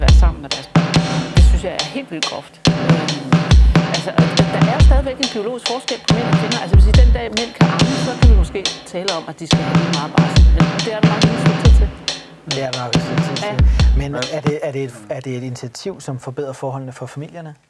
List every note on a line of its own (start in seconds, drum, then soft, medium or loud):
0.08 kick loud
0.08 closed hi-hat medium
0.51 closed hi-hat medium
0.76 snare soft
0.94 snare loud
0.94 open hi-hat medium
1.37 kick medium
1.37 closed hi-hat medium
1.79 closed hi-hat medium
2.23 closed hi-hat medium
2.65 snare loud
2.65 closed hi-hat medium
2.89 snare medium
3.08 closed hi-hat medium
3.32 snare soft
3.51 kick loud
3.51 closed hi-hat medium
3.75 snare medium
3.94 closed hi-hat medium
4.18 snare soft
4.37 snare loud
4.37 closed hi-hat medium
4.62 snare medium
4.80 kick loud
4.80 closed hi-hat medium
5.23 closed hi-hat medium
5.66 closed hi-hat medium
5.88 closed hi-hat soft
6.08 snare loud
6.08 closed hi-hat medium
6.33 snare soft
6.52 closed hi-hat medium
6.73 kick medium
6.94 kick loud
6.94 closed hi-hat medium
7.37 closed hi-hat medium
7.61 snare soft
7.79 snare loud
7.79 open hi-hat medium
8.22 kick loud
8.22 closed hi-hat medium
8.65 closed hi-hat medium
9.08 closed hi-hat medium
9.51 snare loud
9.51 closed hi-hat medium
9.75 snare medium
9.93 closed hi-hat medium
10.18 snare soft
10.36 kick loud
10.36 closed hi-hat medium
10.60 snare medium
10.79 closed hi-hat medium
11.03 snare soft
11.22 snare loud
11.22 closed hi-hat medium
11.46 snare medium
11.65 kick medium
11.65 closed hi-hat medium
12.08 closed hi-hat medium
12.51 closed hi-hat medium
12.73 closed hi-hat soft
12.93 snare loud
12.93 closed hi-hat medium
13.18 snare soft
13.36 closed hi-hat medium
13.59 kick medium
13.79 kick loud
13.79 closed hi-hat medium
14.22 closed hi-hat medium
14.47 snare medium